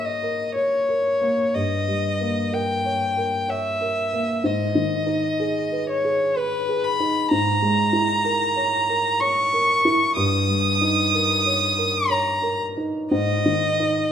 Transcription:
Already playing: G#2 G#3 A#3 A#4 C#5
0.05 D#5
0.23 A#4
0.55 C#5
0.89 A#4
1.21 A#3
1.55 G2 D#5
1.88 G3
2.21 A#3
2.53 A#4 G5
2.85 C#5
3.17 A#4
3.48 C#5 E5
3.81 A#4
4.13 A#3
4.44 G#2 D#5
4.75 D#3
5.07 D#4
5.40 G#4
5.72 B4
5.89 C#5
6.04 G#4
6.36 B4
6.69 G#4
6.84 B5
7.00 D#4
7.31 G#2 A#5
7.62 G#3
7.93 E4
8.25 A#4
8.56 C#5
8.89 A#4
9.20 C#5 C#6
9.53 A#4
9.85 E4
10.16 G2 D#6
10.48 G3
10.81 D#4
11.14 A#4
11.46 C#5
11.78 A#4
12.10 C#5 A#5
12.42 A#4
12.77 D#4
13.11 G#2 D#5
13.46 D#3
13.80 D#4

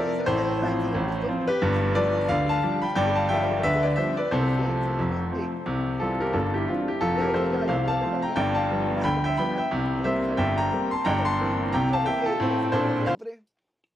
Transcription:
Already playing: F3 C4 A4 A#4 D5
0.26 A1 A2 A4 C5
0.61 F3 C4 F4
0.94 A1 A2
1.28 F3 C4 F4
1.48 G4 B4
1.62 G1 G2
1.95 F3 G3 D4 B4 D5
2.29 D2 D3 D5 F5
2.49 F5 A5
2.63 F3 G3 D4
2.82 G5 B5
2.95 G1 G2 D5 G5
3.15 F5 A5
3.29 F3 G3 D4 E5 G5
3.63 D2 D3 B4 E5
3.83 B4 D5
3.96 F3 G3 D4 C5 E5
4.17 B4 D5
4.31 C2 C3 A4 C5
4.65 F3 A3 C4
4.98 F1 F2
5.32 F3 A3 C4
5.66 C2 C3
6.00 E3 G3 C4 F4 A4
6.20 G4 A#4
6.33 G1 G2 F4 A4
6.54 E4 G4
6.68 E3 G3 C4 D4 F4
6.88 E4 G4
7.01 F1 F2 F4 A4
7.20 G4 A#4
7.34 F3 A3 C4 A4 C5
7.68 C2 C3 C5 F5
7.88 F5 A5
8.02 F3 A3 C4
8.22 G5 A#5
8.36 G1 G2 D5 G5
8.55 F5 A5
8.71 F3 G3 B3
9.04 D2 D3 G5 B5
9.24 E5 G5
9.38 F3 G3 B3 G5 B5
9.58 E5 G5
9.71 C2 C3
10.04 G3 A#3 C4 C5 E5
10.37 G1 G2 E5 G5
10.58 G5 A#5
10.73 G3 A#3 C4
10.91 A5 C6
11.05 G1 G2 G5 A#5
11.25 A5 C6
11.40 E3 A#3 C4
11.73 C2 C3 G5 A#5
11.93 F5 A5
12.06 E3 A#3 C4 E5 G5
12.26 F4 A4
12.40 A2 C4
12.72 A#2 D4 A4 C5
13.06 D3 F4 C5 F5

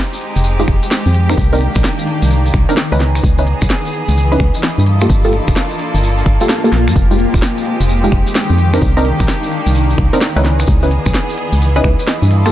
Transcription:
Already playing: D#3 G#3 C4 D#4 G4 G5
0.13 closed hi-hat, maracas
0.21 open hi-hat
0.36 F1, closed hi-hat, maracas
0.44 maracas
0.60 G#3 D#4 F4 G4, closed hi-hat, maracas
0.68 F1, finger snap, kick, open hi-hat
0.83 closed hi-hat, maracas
0.91 snare, maracas
1.06 F2, maracas
1.14 open hi-hat
1.29 C4 D4 D#4 A#4, finger snap, closed hi-hat, maracas
1.38 C2 A#3 D4, kick, maracas
1.53 C4 D4 D#4 A#4, closed hi-hat, maracas
1.61 open hi-hat
1.70 D5
1.75 A#1, finger snap, kick, closed hi-hat, maracas
1.84 snare, maracas
1.97 A#5, closed hi-hat, maracas
2.07 open hi-hat
2.22 C2, closed hi-hat, maracas
2.30 maracas
2.46 closed hi-hat, maracas
2.54 C2, finger snap, kick, open hi-hat
2.69 C4 D4 D#4 A#4, closed hi-hat, maracas
2.77 snare, maracas
2.92 C#2 C#4 D#4 E4 B4, maracas
3.00 E3 B3 G#4, snare, open hi-hat
3.15 finger snap, closed hi-hat, maracas
3.24 C#2, kick, maracas
3.36 C#4 D#4 E4 B4 D#5, closed hi-hat, maracas
3.47 open hi-hat
3.62 B1 B5, finger snap, kick, closed hi-hat, maracas
3.70 snare, maracas
3.85 closed hi-hat, maracas
3.93 open hi-hat
4.08 C#2, closed hi-hat, maracas
4.17 maracas
4.32 C#4 D#4 E4 B4, closed hi-hat, maracas
4.40 C#2, finger snap, kick, open hi-hat
4.54 closed hi-hat, maracas
4.63 snare, maracas
4.78 G2, maracas
4.86 A#3 D4 F4 A4, open hi-hat
4.96 A#3
5.01 A#3 F4 G4 A4 A5, finger snap, closed hi-hat, maracas
5.10 G1, kick, maracas
5.24 A#3 F4 G4 A4, closed hi-hat, maracas
5.33 open hi-hat
5.47 F1, finger snap, kick, closed hi-hat, maracas
5.56 snare, maracas
5.71 closed hi-hat, maracas
5.79 open hi-hat
5.95 G1, closed hi-hat, maracas
6.04 maracas
6.18 closed hi-hat, maracas
6.26 G1, finger snap, kick, open hi-hat
6.41 A#3 F4 G4 A4, closed hi-hat, maracas
6.49 snare, maracas
6.64 A#3 F4 G4 A4, maracas
6.73 A#1, snare, open hi-hat
6.88 G2, finger snap, closed hi-hat, maracas
6.96 F1 D#3 G#3 C4 G4, kick, maracas
7.04 G#3
7.11 G#3 D#4 F4 G4, closed hi-hat, maracas
7.17 G5, open hi-hat
7.34 D#1, finger snap, kick, closed hi-hat, maracas
7.42 snare, maracas
7.57 closed hi-hat, maracas
7.66 open hi-hat
7.81 F1, closed hi-hat, maracas
7.89 maracas
8.04 G#3 D#4 F4 G4, closed hi-hat, maracas
8.12 F1, finger snap, kick, open hi-hat
8.27 closed hi-hat, maracas
8.35 snare, maracas
8.49 F2, maracas
8.59 open hi-hat
8.74 C4 D4 D#4 A#4, finger snap, closed hi-hat, maracas
8.82 C2 A#3 D4, kick, maracas
8.97 C4 D4 D#4 A#4, closed hi-hat, maracas
9.05 open hi-hat
9.14 A#5
9.19 A#1 D5, finger snap, kick, closed hi-hat, maracas
9.28 snare, maracas
9.43 closed hi-hat, maracas
9.52 open hi-hat
9.67 C2, closed hi-hat, maracas
9.75 maracas
9.90 closed hi-hat, maracas
9.98 C2, finger snap, kick, open hi-hat
10.13 C4 D4 D#4 A#4, closed hi-hat, maracas
10.21 snare, maracas
10.36 C#2 C#4 D#4 E4 B4, maracas
10.45 E3 B3 G#4, snare, open hi-hat
10.59 finger snap, closed hi-hat, maracas
10.64 C#2 B5, kick, maracas
10.81 C#4 D#4 E4 B4 D#5, closed hi-hat, maracas
10.91 open hi-hat
11.06 B1, finger snap, kick, closed hi-hat, maracas
11.14 snare, maracas
11.30 closed hi-hat, maracas
11.38 open hi-hat
11.53 C#2, closed hi-hat, maracas
11.61 maracas
11.76 C#4 D#4 E4 B4, closed hi-hat, maracas
11.84 C#2, finger snap, kick, open hi-hat
11.99 closed hi-hat, maracas
12.08 snare, maracas
12.22 G2, maracas
12.30 A#3 D4 F4 A4, open hi-hat
12.40 A#3
12.46 A#3 F4 G4 A4, finger snap, closed hi-hat, maracas

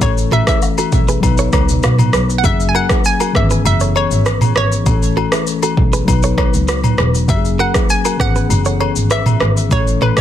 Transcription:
0.00 A1 E3 A3 C#4 C#5, kick, high agogo, shaker
0.04 A4
0.18 shaker
0.31 F#4 A4 E5, mid tom, high agogo
0.47 E4 G#4 E5, kick, cross-stick, shaker
0.62 low woodblock, shaker
0.78 F#4 A4, high agogo, shaker
0.92 B1, kick, shaker
1.08 G#4 B4, shaker
1.20 B1 F#3 B3 D#4, kick, high agogo, shaker
1.25 B4
1.38 A4 C#5, shaker
1.53 C#2 A4 C#5, kick, cross-stick, high agogo, shaker
1.69 B1, shaker
1.83 B2 F#4 B4, cross-stick, low woodblock, shaker
1.99 mid tom, high agogo, shaker
2.13 B1 G#4 B4, cross-stick, shaker
2.30 shaker
2.38 F#5
2.43 F#1 F#3 A#3 C#4 G#4 E5, kick, high agogo, shaker
2.60 shaker
2.69 G#5
2.75 F#4 A#4 F#5, high agogo
2.89 E4 G#4, kick, cross-stick, shaker
3.04 G#5, shaker
3.20 F#4 A#4, high agogo, shaker
3.33 G#1 E3 B3 C#4 E5, kick, cross-stick
3.38 G#4
3.51 G#4 B4, shaker
3.65 F#1 E5, high agogo, shaker
3.80 A4 C#5, shaker
3.96 A4 C#5, high agogo
4.11 G#1, shaker
4.26 G#4 B4, cross-stick, shaker
4.41 mid tom, high agogo, shaker
4.56 G#1 G#4 B4 C#5, cross-stick
4.72 shaker
4.84 A1 E3 A3 C#4, kick, high agogo, shaker
4.89 A4
5.03 shaker
5.17 F#4 A4, high agogo
5.32 E4 G#4, cross-stick, shaker
5.47 shaker
5.63 F#4 A4, high agogo, shaker
5.77 B1, kick
5.93 G#4 B4, shaker
6.05 B1 F#3 B3 D#4, kick, high agogo, shaker
6.10 B4
6.23 A4 C#5, shaker
6.38 A4 C#5, kick, cross-stick, high agogo
6.54 C#2, shaker
6.68 F#4 B4, cross-stick, shaker
6.84 mid tom, high agogo, shaker
6.98 E1 G#4 B4, cross-stick
7.15 shaker
7.28 F#1 F#3 A#3 C#4 G4 E5, kick, high agogo, shaker
7.37 G#4
7.45 shaker
7.59 F#4 A#4 F#5, high agogo
7.74 E4 G#4, kick, cross-stick, shaker
7.89 G#5, shaker
8.05 F#4 A#4, high agogo, shaker
8.17 G#1 E3 B3 C#4 F#5, kick, cross-stick
8.22 G#4
8.36 G#4 B4, shaker
8.50 F#1, high agogo, shaker
8.65 A4 C#5, shaker
8.80 A4 C#5, high agogo
8.96 G#1, shaker
9.11 G#4 B4 E5, cross-stick, shaker
9.26 mid tom, high agogo, shaker
9.40 G#1 G#4 B4, cross-stick
9.57 shaker
9.69 A1 E3 A3 C#4 C#5, kick, high agogo, shaker
9.74 G#4
9.80 A4
9.87 shaker
10.01 A4 B4 C#5, mid tom, high agogo
10.17 cross-stick, shaker

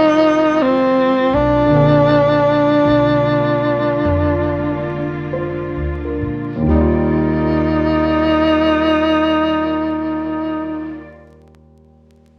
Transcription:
Already playing: C2 D#3 F3 G#3 C4 D#4 F4
0.62 C4
1.33 B1 D4
1.66 D3
1.70 A#1 D3 A#3 C4 F4
1.77 G#4
2.85 B1
4.05 F1 D4
4.72 D5
5.33 C5
5.76 D2
6.05 A#4
6.21 A#2
6.56 D#2
6.62 D#2 D#3 A#3
6.66 G3 D#4 F4 D5
6.75 D5
6.81 F4

